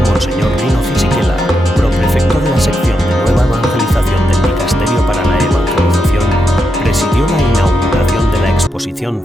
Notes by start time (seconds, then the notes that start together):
Already playing: F1 D#3 F3 G#3 F4 F5
0.05 C4, shaker
0.15 D#3, kick, snare, muted conga, shaker
0.31 F3, shaker
0.42 F1 G#3, high conga, low conga
0.58 C4, shaker
0.68 D#3, kick, shaker
0.84 F3, muted conga, shaker
0.95 F1 G#3, high conga
1.11 C4, low conga, low woodblock, shaker
1.22 D#3, kick, shaker
1.38 F3, low woodblock, shaker
1.49 F2 G#3, snare
1.65 C4, shaker
1.76 F1 D#3, kick, shaker
1.91 F3, muted conga, shaker
2.03 G#3, high conga, low woodblock
2.19 C4, shaker
2.30 D#3, kick, snare, muted conga, shaker
2.46 F3, low woodblock, shaker
2.55 F1 G#3, high conga, low conga
2.73 C4, shaker
2.83 D#3, kick, shaker
2.98 F2 F3, high conga, shaker
3.10 D#4, muted conga
3.25 F1 D#4, shaker
3.37 C2 D#4, kick, shaker
3.52 G#3, muted conga, high conga, shaker
3.63 D#4, snare, low conga
3.79 D#4, high conga, low woodblock, shaker
3.90 F1 D#3, kick, shaker
4.05 G3, muted conga, shaker
4.17 A#3, high conga
4.33 D#4, open hi-hat, shaker
4.44 D#3, kick, snare, muted conga, shaker
4.59 G3, open hi-hat, shaker
4.70 F1 A#3, high conga, low conga
4.86 D#4, open hi-hat, shaker
4.97 D#3, kick, shaker
5.13 G3, open hi-hat, muted conga, shaker
5.24 F1 A#3, high conga
5.40 D#4, open hi-hat, low conga, low woodblock, shaker
5.51 D#3, kick, shaker
5.67 G3, low woodblock, shaker
5.78 F2 A#3, snare
5.93 D#4, open hi-hat, shaker
6.04 F1 D#3, kick, shaker
6.20 G3, open hi-hat, muted conga, shaker
6.31 A#3, high conga, low woodblock
6.47 D#4, open hi-hat, shaker
6.57 D#3, kick, snare, muted conga, shaker
6.74 G3, open hi-hat, low woodblock, shaker
6.84 F1 A#3, high conga, low conga
7.01 D#4, open hi-hat, shaker
7.12 D#3, kick, shaker
7.28 G3, open hi-hat, high conga, shaker
7.38 F1 A#3, muted conga
7.55 D#4, open hi-hat, shaker
7.66 D#3, kick, shaker
7.81 G3, muted conga, high conga, shaker
7.92 F1 A#3, snare, low conga
8.08 D#4, open hi-hat, high conga, low woodblock, shaker
8.19 F1 D#3, kick, shaker
8.35 G3, muted conga, shaker
8.46 A#3, high conga
8.62 D#4, open hi-hat, shaker